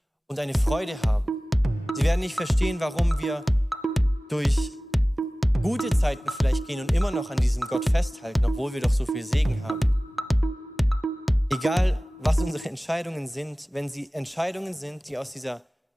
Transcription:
0.55 kick loud
0.67 high conga medium
1.04 kick loud
1.28 high conga medium
1.52 kick loud
1.65 mid tom medium
1.89 high conga medium
1.89 high woodblock medium
2.01 kick loud
2.38 high woodblock medium
2.50 kick loud
2.62 high conga medium
2.99 kick loud
3.11 high woodblock medium
3.23 high conga medium
3.47 kick loud
3.72 high woodblock medium
3.84 high conga medium
3.96 kick loud
4.45 kick loud
4.57 high conga medium
4.94 kick loud
5.18 high conga medium
5.43 kick loud
5.55 mid tom medium
5.79 high conga medium
5.79 high woodblock medium
5.91 kick loud
6.28 high woodblock medium
6.40 kick loud
6.53 high conga medium
6.89 kick loud
7.01 high woodblock medium
7.13 high conga medium
7.38 kick loud
7.62 high woodblock medium
7.74 high conga medium
7.87 kick loud
8.35 kick loud
8.48 high conga medium
8.84 kick loud
9.09 high conga medium
9.33 kick loud
9.45 mid tom medium
9.70 high conga medium
9.70 high woodblock medium
9.82 kick loud
10.18 high woodblock medium
10.30 kick loud
10.43 high conga medium
10.79 kick loud
10.92 high woodblock medium
11.04 high conga medium
11.28 kick loud
11.52 high woodblock medium
11.65 high conga medium
11.77 kick loud
12.26 kick loud
12.38 high conga medium

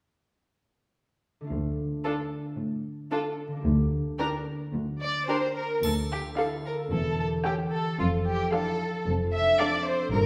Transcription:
1.41 3.46 D3 soft
1.41 3.65 A3 soft
1.41 3.55 D4 soft
1.47 3.65 F4 soft
1.51 1.94 D2 soft
2.05 2.14 D4 soft
2.05 2.13 F4 soft
2.05 2.13 A4 soft
2.58 3.00 A2 soft
3.11 3.20 D4 soft
3.11 3.19 F4 soft
3.11 3.20 A4 soft
3.48 5.77 D3 soft
3.52 5.79 A#3 soft
3.57 6.89 D4 soft
3.61 4.08 D2 medium
3.61 5.84 G4 soft
3.66 4.08 D2 medium
4.19 4.28 D4 soft
4.19 4.27 G4 soft
4.19 4.27 A#4 soft
4.73 5.16 D2 medium
5.00 5.26 D5 medium
5.28 5.36 D4 soft
5.28 5.36 G4 soft
5.28 5.36 A#4 soft
5.28 5.55 C5 medium
5.56 5.83 A#4 medium
5.83 6.26 D2 medium
5.83 6.94 D3 soft
5.83 5.92 A4 medium
5.83 triangle soft
6.02 6.73 A4 soft
6.12 6.20 G4 medium
6.20 6.55 F4 soft
6.37 6.78 D4 soft
6.37 6.68 E4 soft
6.37 6.78 A4 soft
6.37 6.46 A4 medium
6.37 6.78 F5 soft
6.56 6.94 F4 soft
6.66 6.74 A#4 medium
6.74 7.09 A4 soft
6.90 7.34 E1 medium
6.90 7.33 E2 soft
6.90 8.02 E3 soft
6.90 7.18 A4 medium
7.10 7.80 A4 soft
7.19 7.27 A4 medium
7.27 7.62 G4 soft
7.45 7.86 C#4 soft
7.45 7.76 F4 soft
7.45 7.53 G4 medium
7.45 7.86 A4 soft
7.45 7.86 G5 soft
7.63 8.01 G4 soft
7.72 7.99 A4 medium
7.82 8.16 A4 soft
7.98 8.42 F1 medium
7.98 8.41 F2 medium
7.98 9.05 F3 soft
7.98 8.07 F4 medium
8.18 8.88 A4 soft
8.26 8.52 G4 medium
8.35 8.69 F4 soft
8.53 8.93 D4 soft
8.53 8.83 E4 soft
8.53 8.93 A4 soft
8.53 9.05 A4 medium
8.53 8.93 F5 soft
8.70 9.23 F4 soft
8.89 9.93 A4 soft
9.06 9.49 F1 medium
9.06 9.48 F2 soft
9.06 10.14 F3 soft
9.24 9.76 F4 soft
9.33 9.58 E5 medium
9.42 10.25 D4 soft
9.59 9.90 C4 soft
9.59 9.99 D4 soft
9.59 10.00 A4 medium
9.59 9.86 D5 medium
9.59 9.99 F5 medium
9.78 10.15 F4 soft
9.85 10.12 C5 medium
9.94 10.14 A4 soft
10.12 10.25 G1 medium
10.12 10.25 G2 medium
10.12 10.25 A#4 medium

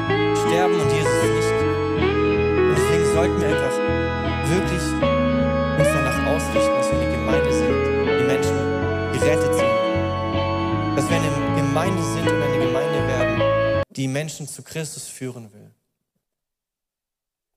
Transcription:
0.00 0.43 A3 medium
0.00 1.94 A3 medium
0.00 0.46 C#4 medium
0.00 0.48 E4 medium
0.00 0.49 G#4 medium
0.00 8.01 G#5 medium
0.00 1.94 C#6 medium
0.00 4.97 E6 medium
0.07 0.58 A1 medium
0.07 0.46 D#4 medium
0.07 1.05 G#4 medium
0.45 1.19 A3 medium
0.45 1.21 C#4 medium
0.45 1.21 E4 medium
0.49 1.24 E4 medium
0.49 2.03 G#4 medium
0.84 1.17 A1 medium
1.05 1.24 B4 medium
1.21 1.55 A1 medium
1.21 1.97 A3 medium
1.21 1.98 C#4 medium
1.21 1.60 E4 medium
1.21 2.01 E4 medium
1.21 2.01 A4 medium
1.60 1.94 F#1 medium
1.60 1.96 D#4 medium
1.96 2.32 E1 medium
1.96 3.49 E3 medium
1.96 3.49 G#3 medium
1.96 2.74 D#4 medium
1.96 4.99 B4 medium
1.96 8.02 D#6 medium
2.00 3.51 B3 medium
2.00 3.53 D#4 medium
2.00 2.59 G#4 medium
2.00 3.54 G#4 medium
2.37 2.70 E1 medium
2.58 2.76 F#4 medium
2.73 3.08 E1 medium
2.73 3.12 E4 medium
2.73 3.53 G#4 medium
3.12 3.63 E1 medium
3.12 3.50 D#4 medium
3.50 4.24 G#3 medium
3.50 4.27 B3 medium
3.50 4.28 D#4 medium
3.50 4.25 E4 medium
3.50 4.61 B4 medium
3.54 4.29 G#4 medium
3.88 4.22 E1 medium
4.25 4.59 E1 medium
4.25 5.02 G#3 medium
4.25 5.02 B3 medium
4.25 5.03 D#4 medium
4.25 4.64 E4 medium
4.30 5.04 G#4 medium
4.64 4.97 C#2 medium
4.64 5.01 D#4 medium
5.01 5.36 D#2 medium
5.01 6.15 D#3 medium
5.01 6.19 A3 medium
5.01 13.83 A3 medium
5.01 5.77 B3 medium
5.01 6.16 B3 medium
5.01 6.17 D#4 medium
5.01 6.15 G#4 medium
5.01 5.79 C#5 medium
5.01 13.83 C#6 medium
5.40 5.73 D#2 medium
5.78 6.11 D#2 medium
5.78 6.15 D#4 medium
5.78 6.55 D#5 medium
6.15 6.66 D#2 medium
6.15 6.53 C#4 medium
6.15 6.54 D#4 soft
6.15 6.54 G#4 soft
6.21 6.53 B3 soft
6.52 7.28 A3 medium
6.52 7.29 B3 medium
6.52 7.28 D#4 medium
6.52 7.31 D#4 medium
6.52 7.32 C#5 medium
6.57 7.31 G#4 medium
6.92 7.25 D#2 medium
7.29 7.64 D#2 medium
7.29 8.03 A3 medium
7.29 8.06 B3 medium
7.29 7.67 D#4 medium
7.33 8.07 D#4 medium
7.33 8.08 G#4 medium
7.33 7.70 B4 medium
7.67 8.07 E1 medium
7.67 8.04 C#4 medium
7.67 8.04 G#4 medium
8.04 8.40 F#1 medium
8.04 9.56 F#3 medium
8.04 8.81 C#4 medium
8.04 9.58 C#4 medium
8.04 9.21 A4 medium
8.04 11.06 F#5 medium
8.10 9.60 E4 medium
8.10 9.62 A4 medium
8.44 8.77 F#1 medium
8.82 9.15 F#1 medium
8.82 9.20 E4 medium
9.20 9.70 F#1 medium
9.20 9.58 D#4 medium
9.20 9.60 B4 medium
9.57 10.31 F#3 medium
9.57 10.34 C#4 medium
9.57 10.32 E4 medium
9.57 10.35 E4 medium
9.57 10.68 C#5 medium
9.62 10.37 A4 medium
9.95 10.29 F#1 loud
10.33 10.67 F#1 medium
10.33 11.09 F#3 medium
10.33 11.11 C#4 medium
10.33 10.71 E4 medium
10.33 11.11 E4 medium
10.37 11.12 A4 medium
10.72 11.05 G#1 medium
10.72 11.09 D#4 medium
11.09 11.44 A1 medium
11.09 12.23 A3 medium
11.09 11.85 C#4 medium
11.09 12.24 C#4 medium
11.09 12.25 E4 medium
11.09 12.22 G#4 medium
11.09 13.83 G#5 medium
11.48 11.81 A1 medium
11.85 12.19 A1 medium
11.85 12.23 E4 medium
12.22 12.74 A1 medium
12.22 12.61 D#4 medium
12.22 12.62 E4 soft
12.22 12.61 G#4 soft
12.27 12.61 C#4 soft
12.27 13.23 B4 medium
12.60 13.35 A3 medium
12.60 13.38 C#4 medium
12.60 13.35 E4 medium
12.60 13.40 E4 medium
12.66 13.39 G#4 medium
12.99 13.33 A1 medium
13.20 13.37 D#5 medium
13.36 13.70 A1 medium
13.36 13.83 A3 soft
13.36 13.83 C#4 medium
13.36 13.75 E4 medium
13.36 13.83 E4 medium
13.36 13.83 C#5 medium
13.41 13.83 G#4 medium
13.74 13.83 F#1 medium
13.74 13.83 D#4 medium

